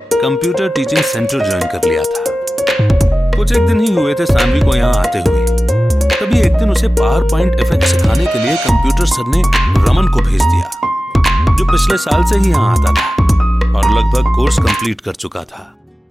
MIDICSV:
0, 0, Header, 1, 5, 480
1, 0, Start_track
1, 0, Key_signature, -4, "minor"
1, 0, Tempo, 428571
1, 128, Time_signature, 4, 2, 24, 8
1, 16648, End_track
2, 0, Start_track
2, 0, Title_t, "Grand piano"
2, 0, Program_c, 0, 0
2, 128, Note_on_c, 0, 70, 108
2, 579, Note_off_c, 0, 70, 0
2, 609, Note_on_c, 0, 72, 79
2, 947, Note_off_c, 0, 72, 0
2, 967, Note_on_c, 0, 73, 72
2, 1058, Note_off_c, 0, 73, 0
2, 1087, Note_on_c, 0, 72, 90
2, 1270, Note_off_c, 0, 72, 0
2, 1325, Note_on_c, 0, 73, 77
2, 1509, Note_off_c, 0, 73, 0
2, 1569, Note_on_c, 0, 75, 96
2, 1751, Note_off_c, 0, 75, 0
2, 1807, Note_on_c, 0, 77, 81
2, 1989, Note_off_c, 0, 77, 0
2, 2047, Note_on_c, 0, 70, 98
2, 2499, Note_off_c, 0, 70, 0
2, 2529, Note_on_c, 0, 72, 75
2, 2867, Note_off_c, 0, 72, 0
2, 2890, Note_on_c, 0, 73, 77
2, 2980, Note_off_c, 0, 73, 0
2, 3006, Note_on_c, 0, 72, 81
2, 3189, Note_off_c, 0, 72, 0
2, 3248, Note_on_c, 0, 73, 82
2, 3430, Note_off_c, 0, 73, 0
2, 3490, Note_on_c, 0, 75, 70
2, 3671, Note_off_c, 0, 75, 0
2, 3969, Note_on_c, 0, 70, 101
2, 4420, Note_off_c, 0, 70, 0
2, 4446, Note_on_c, 0, 72, 87
2, 4785, Note_off_c, 0, 72, 0
2, 4808, Note_on_c, 0, 73, 78
2, 4899, Note_off_c, 0, 73, 0
2, 4928, Note_on_c, 0, 72, 88
2, 5110, Note_off_c, 0, 72, 0
2, 5168, Note_on_c, 0, 73, 80
2, 5350, Note_off_c, 0, 73, 0
2, 5408, Note_on_c, 0, 75, 92
2, 5590, Note_off_c, 0, 75, 0
2, 5646, Note_on_c, 0, 77, 85
2, 5829, Note_off_c, 0, 77, 0
2, 5888, Note_on_c, 0, 70, 106
2, 6339, Note_off_c, 0, 70, 0
2, 6368, Note_on_c, 0, 72, 90
2, 6706, Note_off_c, 0, 72, 0
2, 6728, Note_on_c, 0, 73, 81
2, 6819, Note_off_c, 0, 73, 0
2, 6847, Note_on_c, 0, 72, 81
2, 7029, Note_off_c, 0, 72, 0
2, 7087, Note_on_c, 0, 73, 73
2, 7270, Note_off_c, 0, 73, 0
2, 7326, Note_on_c, 0, 75, 74
2, 7509, Note_off_c, 0, 75, 0
2, 7806, Note_on_c, 0, 70, 107
2, 8258, Note_off_c, 0, 70, 0
2, 8285, Note_on_c, 0, 72, 77
2, 8625, Note_off_c, 0, 72, 0
2, 8645, Note_on_c, 0, 73, 73
2, 8737, Note_off_c, 0, 73, 0
2, 8765, Note_on_c, 0, 72, 89
2, 8948, Note_off_c, 0, 72, 0
2, 9005, Note_on_c, 0, 73, 76
2, 9189, Note_off_c, 0, 73, 0
2, 9248, Note_on_c, 0, 75, 95
2, 9430, Note_off_c, 0, 75, 0
2, 9486, Note_on_c, 0, 77, 83
2, 9669, Note_off_c, 0, 77, 0
2, 9727, Note_on_c, 0, 82, 102
2, 10178, Note_off_c, 0, 82, 0
2, 10208, Note_on_c, 0, 84, 75
2, 10546, Note_off_c, 0, 84, 0
2, 10568, Note_on_c, 0, 85, 76
2, 10659, Note_off_c, 0, 85, 0
2, 10685, Note_on_c, 0, 84, 83
2, 10868, Note_off_c, 0, 84, 0
2, 10928, Note_on_c, 0, 85, 85
2, 11110, Note_off_c, 0, 85, 0
2, 11168, Note_on_c, 0, 87, 72
2, 11350, Note_off_c, 0, 87, 0
2, 11649, Note_on_c, 0, 82, 109
2, 12100, Note_off_c, 0, 82, 0
2, 12127, Note_on_c, 0, 84, 91
2, 12466, Note_off_c, 0, 84, 0
2, 12489, Note_on_c, 0, 85, 80
2, 12580, Note_off_c, 0, 85, 0
2, 12609, Note_on_c, 0, 84, 90
2, 12791, Note_off_c, 0, 84, 0
2, 12848, Note_on_c, 0, 85, 82
2, 13030, Note_off_c, 0, 85, 0
2, 13088, Note_on_c, 0, 87, 95
2, 13270, Note_off_c, 0, 87, 0
2, 13328, Note_on_c, 0, 89, 86
2, 13510, Note_off_c, 0, 89, 0
2, 13568, Note_on_c, 0, 82, 112
2, 14019, Note_off_c, 0, 82, 0
2, 14049, Note_on_c, 0, 84, 93
2, 14387, Note_off_c, 0, 84, 0
2, 14408, Note_on_c, 0, 85, 85
2, 14499, Note_off_c, 0, 85, 0
2, 14528, Note_on_c, 0, 84, 84
2, 14710, Note_off_c, 0, 84, 0
2, 14767, Note_on_c, 0, 85, 76
2, 14950, Note_off_c, 0, 85, 0
2, 15008, Note_on_c, 0, 87, 78
2, 15190, Note_off_c, 0, 87, 0
2, 15487, Note_on_c, 0, 82, 113
2, 15938, Note_off_c, 0, 82, 0
2, 15967, Note_on_c, 0, 84, 77
2, 16306, Note_off_c, 0, 84, 0
2, 16327, Note_on_c, 0, 85, 74
2, 16418, Note_off_c, 0, 85, 0
2, 16447, Note_on_c, 0, 84, 89
2, 16629, Note_off_c, 0, 84, 0
2, 16648, End_track
3, 0, Start_track
3, 0, Title_t, "808-style bass"
3, 0, Program_c, 1, 38
3, 3128, Note_on_c, 1, 44, 95
3, 3242, Note_off_c, 1, 44, 0
3, 3247, Note_on_c, 1, 29, 109
3, 3363, Note_off_c, 1, 29, 0
3, 3368, Note_on_c, 1, 29, 111
3, 3968, Note_on_c, 1, 41, 100
3, 3985, Note_off_c, 1, 29, 0
3, 4196, Note_off_c, 1, 41, 0
3, 4809, Note_on_c, 1, 29, 107
3, 5048, Note_on_c, 1, 41, 98
3, 5064, Note_off_c, 1, 29, 0
3, 5162, Note_off_c, 1, 41, 0
3, 5167, Note_on_c, 1, 29, 109
3, 5628, Note_off_c, 1, 29, 0
3, 5888, Note_on_c, 1, 34, 105
3, 6368, Note_on_c, 1, 46, 101
3, 6384, Note_off_c, 1, 34, 0
3, 6596, Note_off_c, 1, 46, 0
3, 6607, Note_on_c, 1, 37, 104
3, 6838, Note_off_c, 1, 37, 0
3, 7086, Note_on_c, 1, 34, 107
3, 7202, Note_off_c, 1, 34, 0
3, 7208, Note_on_c, 1, 34, 107
3, 7927, Note_on_c, 1, 32, 103
3, 7944, Note_off_c, 1, 34, 0
3, 8287, Note_on_c, 1, 34, 94
3, 8304, Note_off_c, 1, 32, 0
3, 8629, Note_off_c, 1, 34, 0
3, 8649, Note_on_c, 1, 41, 105
3, 8994, Note_off_c, 1, 41, 0
3, 9007, Note_on_c, 1, 34, 109
3, 9238, Note_off_c, 1, 34, 0
3, 9728, Note_on_c, 1, 29, 106
3, 10088, Note_on_c, 1, 32, 99
3, 10105, Note_off_c, 1, 29, 0
3, 10202, Note_off_c, 1, 32, 0
3, 10448, Note_on_c, 1, 29, 114
3, 10807, Note_on_c, 1, 44, 98
3, 10824, Note_off_c, 1, 29, 0
3, 10922, Note_off_c, 1, 44, 0
3, 10927, Note_on_c, 1, 29, 110
3, 11042, Note_off_c, 1, 29, 0
3, 11048, Note_on_c, 1, 29, 108
3, 11647, Note_on_c, 1, 41, 100
3, 11664, Note_off_c, 1, 29, 0
3, 11875, Note_off_c, 1, 41, 0
3, 12488, Note_on_c, 1, 29, 111
3, 12727, Note_on_c, 1, 41, 98
3, 12744, Note_off_c, 1, 29, 0
3, 12841, Note_off_c, 1, 41, 0
3, 12847, Note_on_c, 1, 29, 110
3, 13308, Note_off_c, 1, 29, 0
3, 13568, Note_on_c, 1, 34, 107
3, 14048, Note_on_c, 1, 46, 100
3, 14064, Note_off_c, 1, 34, 0
3, 14276, Note_off_c, 1, 46, 0
3, 14288, Note_on_c, 1, 37, 107
3, 14518, Note_off_c, 1, 37, 0
3, 14767, Note_on_c, 1, 34, 109
3, 14882, Note_off_c, 1, 34, 0
3, 14888, Note_on_c, 1, 34, 106
3, 15608, Note_on_c, 1, 32, 106
3, 15624, Note_off_c, 1, 34, 0
3, 15967, Note_on_c, 1, 34, 101
3, 15984, Note_off_c, 1, 32, 0
3, 16310, Note_off_c, 1, 34, 0
3, 16328, Note_on_c, 1, 41, 102
3, 16443, Note_off_c, 1, 41, 0
3, 16648, End_track
4, 0, Start_track
4, 0, Title_t, "Reverse cymbal"
4, 0, Program_c, 2, 119
4, 8768, Note_on_c, 2, 60, 88
4, 9728, Note_off_c, 2, 60, 0
4, 16648, End_track
5, 0, Start_track
5, 0, Title_t, "Drums"
5, 127, Note_on_c, 9, 42, 87
5, 239, Note_off_c, 9, 42, 0
5, 489, Note_on_c, 9, 42, 80
5, 601, Note_off_c, 9, 42, 0
5, 848, Note_on_c, 9, 37, 94
5, 960, Note_off_c, 9, 37, 0
5, 1087, Note_on_c, 9, 39, 110
5, 1088, Note_on_c, 9, 42, 59
5, 1148, Note_off_c, 9, 42, 0
5, 1148, Note_on_c, 9, 42, 58
5, 1199, Note_off_c, 9, 39, 0
5, 1208, Note_off_c, 9, 42, 0
5, 1208, Note_on_c, 9, 42, 56
5, 1268, Note_off_c, 9, 42, 0
5, 1268, Note_on_c, 9, 42, 57
5, 1380, Note_off_c, 9, 42, 0
5, 1448, Note_on_c, 9, 42, 84
5, 1560, Note_off_c, 9, 42, 0
5, 1686, Note_on_c, 9, 42, 84
5, 1798, Note_off_c, 9, 42, 0
5, 1806, Note_on_c, 9, 42, 74
5, 1808, Note_on_c, 9, 37, 95
5, 1918, Note_off_c, 9, 42, 0
5, 1920, Note_off_c, 9, 37, 0
5, 2048, Note_on_c, 9, 42, 90
5, 2160, Note_off_c, 9, 42, 0
5, 2288, Note_on_c, 9, 42, 86
5, 2400, Note_off_c, 9, 42, 0
5, 2409, Note_on_c, 9, 42, 69
5, 2521, Note_off_c, 9, 42, 0
5, 2528, Note_on_c, 9, 42, 88
5, 2640, Note_off_c, 9, 42, 0
5, 2772, Note_on_c, 9, 42, 77
5, 2884, Note_off_c, 9, 42, 0
5, 2892, Note_on_c, 9, 42, 86
5, 3004, Note_off_c, 9, 42, 0
5, 3008, Note_on_c, 9, 39, 107
5, 3120, Note_off_c, 9, 39, 0
5, 3247, Note_on_c, 9, 36, 102
5, 3359, Note_off_c, 9, 36, 0
5, 3367, Note_on_c, 9, 42, 86
5, 3368, Note_on_c, 9, 36, 99
5, 3479, Note_off_c, 9, 42, 0
5, 3480, Note_off_c, 9, 36, 0
5, 3728, Note_on_c, 9, 37, 97
5, 3840, Note_off_c, 9, 37, 0
5, 3968, Note_on_c, 9, 42, 88
5, 4080, Note_off_c, 9, 42, 0
5, 4329, Note_on_c, 9, 42, 76
5, 4441, Note_off_c, 9, 42, 0
5, 4809, Note_on_c, 9, 36, 90
5, 4921, Note_off_c, 9, 36, 0
5, 4927, Note_on_c, 9, 39, 104
5, 4929, Note_on_c, 9, 42, 67
5, 5039, Note_off_c, 9, 39, 0
5, 5041, Note_off_c, 9, 42, 0
5, 5167, Note_on_c, 9, 36, 101
5, 5279, Note_off_c, 9, 36, 0
5, 5287, Note_on_c, 9, 42, 86
5, 5399, Note_off_c, 9, 42, 0
5, 5526, Note_on_c, 9, 42, 84
5, 5638, Note_off_c, 9, 42, 0
5, 5646, Note_on_c, 9, 42, 75
5, 5648, Note_on_c, 9, 37, 95
5, 5758, Note_off_c, 9, 42, 0
5, 5760, Note_off_c, 9, 37, 0
5, 5888, Note_on_c, 9, 36, 111
5, 5888, Note_on_c, 9, 42, 86
5, 6000, Note_off_c, 9, 36, 0
5, 6000, Note_off_c, 9, 42, 0
5, 6129, Note_on_c, 9, 42, 84
5, 6241, Note_off_c, 9, 42, 0
5, 6249, Note_on_c, 9, 42, 71
5, 6361, Note_off_c, 9, 42, 0
5, 6368, Note_on_c, 9, 42, 86
5, 6480, Note_off_c, 9, 42, 0
5, 6612, Note_on_c, 9, 42, 78
5, 6724, Note_off_c, 9, 42, 0
5, 6732, Note_on_c, 9, 42, 86
5, 6844, Note_off_c, 9, 42, 0
5, 6847, Note_on_c, 9, 39, 107
5, 6959, Note_off_c, 9, 39, 0
5, 7086, Note_on_c, 9, 36, 102
5, 7198, Note_off_c, 9, 36, 0
5, 7207, Note_on_c, 9, 42, 86
5, 7208, Note_on_c, 9, 36, 97
5, 7319, Note_off_c, 9, 42, 0
5, 7320, Note_off_c, 9, 36, 0
5, 7568, Note_on_c, 9, 37, 96
5, 7680, Note_off_c, 9, 37, 0
5, 7808, Note_on_c, 9, 42, 91
5, 7920, Note_off_c, 9, 42, 0
5, 8169, Note_on_c, 9, 42, 76
5, 8281, Note_off_c, 9, 42, 0
5, 8528, Note_on_c, 9, 37, 96
5, 8640, Note_off_c, 9, 37, 0
5, 8649, Note_on_c, 9, 36, 93
5, 8761, Note_off_c, 9, 36, 0
5, 8767, Note_on_c, 9, 39, 108
5, 8768, Note_on_c, 9, 42, 57
5, 8828, Note_off_c, 9, 42, 0
5, 8828, Note_on_c, 9, 42, 57
5, 8879, Note_off_c, 9, 39, 0
5, 8888, Note_off_c, 9, 42, 0
5, 8888, Note_on_c, 9, 42, 59
5, 8948, Note_off_c, 9, 42, 0
5, 8948, Note_on_c, 9, 42, 56
5, 9007, Note_on_c, 9, 36, 98
5, 9060, Note_off_c, 9, 42, 0
5, 9119, Note_off_c, 9, 36, 0
5, 9127, Note_on_c, 9, 42, 87
5, 9239, Note_off_c, 9, 42, 0
5, 9728, Note_on_c, 9, 36, 112
5, 9728, Note_on_c, 9, 42, 89
5, 9840, Note_off_c, 9, 36, 0
5, 9840, Note_off_c, 9, 42, 0
5, 9968, Note_on_c, 9, 42, 87
5, 10080, Note_off_c, 9, 42, 0
5, 10089, Note_on_c, 9, 42, 74
5, 10201, Note_off_c, 9, 42, 0
5, 10207, Note_on_c, 9, 42, 91
5, 10319, Note_off_c, 9, 42, 0
5, 10452, Note_on_c, 9, 42, 76
5, 10564, Note_off_c, 9, 42, 0
5, 10572, Note_on_c, 9, 42, 88
5, 10684, Note_off_c, 9, 42, 0
5, 10687, Note_on_c, 9, 39, 109
5, 10799, Note_off_c, 9, 39, 0
5, 10926, Note_on_c, 9, 36, 101
5, 11038, Note_off_c, 9, 36, 0
5, 11047, Note_on_c, 9, 42, 88
5, 11048, Note_on_c, 9, 36, 98
5, 11159, Note_off_c, 9, 42, 0
5, 11160, Note_off_c, 9, 36, 0
5, 11408, Note_on_c, 9, 37, 95
5, 11520, Note_off_c, 9, 37, 0
5, 11648, Note_on_c, 9, 42, 87
5, 11760, Note_off_c, 9, 42, 0
5, 12009, Note_on_c, 9, 42, 81
5, 12121, Note_off_c, 9, 42, 0
5, 12488, Note_on_c, 9, 36, 97
5, 12600, Note_off_c, 9, 36, 0
5, 12608, Note_on_c, 9, 39, 110
5, 12609, Note_on_c, 9, 42, 69
5, 12720, Note_off_c, 9, 39, 0
5, 12721, Note_off_c, 9, 42, 0
5, 12847, Note_on_c, 9, 36, 99
5, 12959, Note_off_c, 9, 36, 0
5, 12967, Note_on_c, 9, 42, 90
5, 13079, Note_off_c, 9, 42, 0
5, 13206, Note_on_c, 9, 42, 86
5, 13318, Note_off_c, 9, 42, 0
5, 13326, Note_on_c, 9, 42, 76
5, 13328, Note_on_c, 9, 37, 98
5, 13438, Note_off_c, 9, 42, 0
5, 13440, Note_off_c, 9, 37, 0
5, 13568, Note_on_c, 9, 36, 111
5, 13568, Note_on_c, 9, 42, 94
5, 13680, Note_off_c, 9, 36, 0
5, 13680, Note_off_c, 9, 42, 0
5, 13808, Note_on_c, 9, 42, 89
5, 13920, Note_off_c, 9, 42, 0
5, 13929, Note_on_c, 9, 42, 75
5, 14041, Note_off_c, 9, 42, 0
5, 14048, Note_on_c, 9, 42, 89
5, 14160, Note_off_c, 9, 42, 0
5, 14292, Note_on_c, 9, 42, 75
5, 14404, Note_off_c, 9, 42, 0
5, 14412, Note_on_c, 9, 42, 88
5, 14524, Note_off_c, 9, 42, 0
5, 14527, Note_on_c, 9, 39, 107
5, 14639, Note_off_c, 9, 39, 0
5, 14767, Note_on_c, 9, 36, 102
5, 14879, Note_off_c, 9, 36, 0
5, 14887, Note_on_c, 9, 42, 92
5, 14888, Note_on_c, 9, 36, 98
5, 14999, Note_off_c, 9, 42, 0
5, 15000, Note_off_c, 9, 36, 0
5, 15247, Note_on_c, 9, 37, 95
5, 15359, Note_off_c, 9, 37, 0
5, 15487, Note_on_c, 9, 42, 90
5, 15599, Note_off_c, 9, 42, 0
5, 15849, Note_on_c, 9, 42, 77
5, 15961, Note_off_c, 9, 42, 0
5, 16208, Note_on_c, 9, 37, 98
5, 16320, Note_off_c, 9, 37, 0
5, 16328, Note_on_c, 9, 36, 95
5, 16440, Note_off_c, 9, 36, 0
5, 16447, Note_on_c, 9, 39, 107
5, 16447, Note_on_c, 9, 42, 58
5, 16507, Note_off_c, 9, 42, 0
5, 16507, Note_on_c, 9, 42, 58
5, 16559, Note_off_c, 9, 39, 0
5, 16568, Note_off_c, 9, 42, 0
5, 16568, Note_on_c, 9, 42, 58
5, 16648, Note_off_c, 9, 42, 0
5, 16648, End_track
0, 0, End_of_file